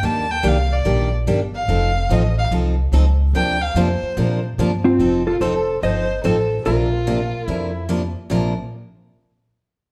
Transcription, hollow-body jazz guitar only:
4.84 5.23 C4 medium
4.84 5.26 F4 medium
5.27 5.40 F4 medium
5.27 5.40 A4 medium
5.41 5.79 A4 medium
5.41 5.79 C5 medium
5.83 6.22 C5 medium
5.83 6.25 D#5 loud
6.25 6.63 A4 medium
6.25 6.67 C5 medium
6.66 7.86 F4 medium
6.66 7.45 A#4 medium
7.45 7.86 A4 medium

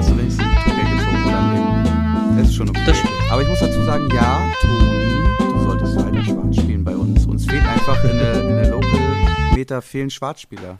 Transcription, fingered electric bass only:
0.07 0.64 A1 medium
0.67 muted fingered electric bass stroke soft
0.82 1.38 A1 medium
1.41 1.55 A2 medium
1.70 1.84 A1 medium
1.84 2.13 E2 medium
2.30 2.43 A2 medium
2.44 3.00 A1 medium
3.03 muted fingered electric bass stroke soft
3.19 3.75 A1 medium
3.78 3.91 A2 medium
4.07 4.21 A1 medium
4.21 4.49 E2 medium
4.66 4.79 A2 medium
4.80 5.37 A1 medium
5.39 muted fingered electric bass stroke soft
5.55 6.11 A1 medium
6.13 6.27 A2 medium
6.43 6.57 A1 medium
6.57 6.85 E2 medium
7.02 7.16 A2 medium
7.16 7.73 A1 loud
7.75 muted fingered electric bass stroke soft
7.91 8.47 A1 medium
8.49 8.63 A2 medium
8.78 8.92 A1 medium
8.92 9.07 E2 medium
9.07 9.21 G2 medium
9.23 9.37 E2 medium
9.38 9.51 D2 medium
9.52 9.56 D2 medium

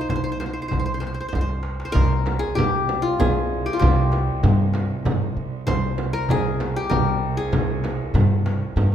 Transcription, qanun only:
0.00 0.91 D#4 medium
0.00 0.76 F4 medium
0.00 0.09 C5 medium
0.10 0.15 C5 medium
0.16 0.23 C5 medium
0.24 0.31 C5 medium
0.32 0.39 C5 medium
0.40 0.45 C5 medium
0.46 0.53 C5 soft
0.53 0.61 C5 medium
0.62 0.68 C5 soft
0.68 0.79 C5 medium
0.79 0.85 C5 medium
0.86 0.94 C5 medium
0.94 1.00 C5 medium
1.00 1.06 C5 medium
1.07 1.14 C5 soft
1.14 1.20 C5 soft
1.21 1.28 C5 medium
1.28 1.35 C5 medium
1.35 1.41 C5 medium
1.41 1.85 C5 medium
1.85 2.91 C5 medium
1.92 3.05 A#4 loud
2.39 2.61 G#4 medium
2.55 3.26 G4 medium
3.02 3.73 F4 medium
3.20 3.72 G#4 medium
3.66 3.79 G4 medium
3.73 5.08 F4 medium
3.79 5.05 G4 medium
5.67 6.72 C5 loud
6.13 6.89 A#4 medium
6.31 6.82 G#4 medium
6.76 7.43 G4 medium
6.90 8.03 A#4 medium
7.37 8.58 G#4 medium

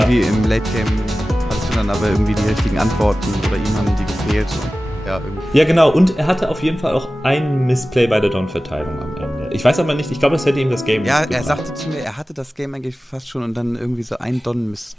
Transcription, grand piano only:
0.01 0.42 B3 medium
0.01 0.42 B4 medium
0.44 1.21 A3 medium
0.44 1.21 A4 loud
1.30 1.85 B3 medium
1.30 1.85 B4 loud
1.94 2.35 G#3 medium
1.94 2.35 G#4 medium
2.37 2.78 C#4 medium
2.37 2.78 C#5 medium
2.80 3.35 B3 medium
2.80 3.35 B4 medium
3.44 3.85 A3 medium
3.44 3.85 A4 medium
3.87 4.64 F#3 medium
3.87 4.64 F#4 loud
4.73 5.28 A4 medium
5.37 5.77 G#4 medium
5.80 6.20 B4 medium
6.22 6.78 A4 medium
6.87 7.27 G#4 medium
7.30 8.07 F#4 medium
8.15 8.71 B4 medium
8.80 9.20 A4 medium
9.23 9.63 C#5 medium
9.65 10.21 B4 medium
10.30 10.70 G#4 medium
10.73 11.50 E4 medium
11.58 12.04 C#5 medium

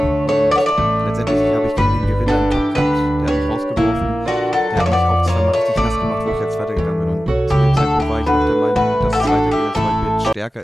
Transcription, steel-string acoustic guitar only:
0.00 0.27 D3 medium
0.27 0.68 D4 soft
0.27 0.68 F#4 soft
0.27 0.68 A4 soft
0.77 1.26 A3 medium
1.27 1.68 D4 soft
1.27 1.68 F#4 soft
1.27 1.68 A4 soft
1.77 2.26 G3 medium
2.26 2.67 D4 soft
2.26 2.67 G4 soft
2.26 2.67 B4 soft
2.76 3.26 D3 medium
3.27 3.68 D4 soft
3.27 3.68 G4 soft
3.27 3.68 B4 soft
3.76 4.25 A#3 medium
4.25 4.66 F4 medium
4.25 4.66 A#4 soft
4.25 4.66 D5 soft
4.77 5.26 F3 medium
5.26 5.67 F4 soft
5.26 5.67 A#4 soft
5.26 5.67 D5 soft
5.77 6.26 A3 medium
6.26 6.67 F#4 soft
6.26 6.67 A4 soft
6.26 6.67 E5 soft
6.78 7.26 E3 medium
7.28 7.67 F#4 soft
7.28 7.68 A4 soft
7.28 7.68 C#5 medium
7.77 8.25 D3 medium
8.26 8.66 D4 soft
8.26 8.67 F#4 soft
8.26 8.67 A4 medium
8.76 9.24 A3 medium
9.24 9.65 D4 soft
9.24 9.65 F#4 soft
9.24 9.65 A4 soft
9.76 10.24 A3 medium
10.26 10.33 E4 soft
10.26 10.33 A4 soft
10.26 10.33 C#5 medium

